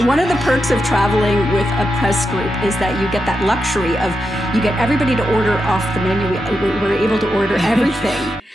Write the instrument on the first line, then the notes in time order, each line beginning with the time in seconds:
pipe organ
Already playing: A1 A2 F#3 C4 F#4
0.24 A#1 A#2 G3 C#4 E4
2.26 B1 B2 F#3 B3 D#4
4.29 A1 A2 F#3 B3 D#4
6.32 G1 G2 G3 B3 E4